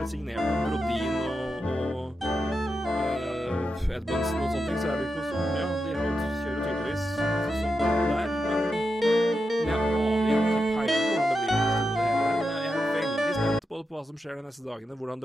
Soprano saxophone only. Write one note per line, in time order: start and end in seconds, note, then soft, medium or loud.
0.38 0.67 F5 medium
0.65 0.83 G5 medium
0.82 0.98 F5 medium
0.96 1.28 E5 medium
1.27 1.59 D5 medium
2.21 2.53 G5 medium
2.52 2.69 A5 medium
2.67 2.87 G5 loud
2.85 3.18 F5 medium
3.16 3.46 E5 medium
4.08 4.40 E5 medium
4.38 4.56 F5 loud
4.55 4.70 E5 medium
4.68 5.33 D5 medium
5.32 5.93 C#5 loud
5.94 7.14 D5 medium
7.18 7.51 D5 loud
7.49 7.65 E5 medium
7.64 7.79 F5 medium
7.80 8.27 F5 medium
8.25 8.72 D5 medium
8.72 9.01 A4 loud
9.02 9.35 A#4 loud
9.33 9.49 A4 loud
9.50 9.66 A#4 medium
9.65 10.87 A4 loud
10.88 11.19 E5 loud
11.18 11.37 F5 loud
11.35 11.48 G5 loud
11.49 11.97 G5 loud
11.96 12.43 F5 loud
12.41 12.74 C#5 loud
12.73 13.01 D5 loud
13.02 13.17 C#5 loud
13.18 13.34 D5 loud
13.32 13.59 C#5 loud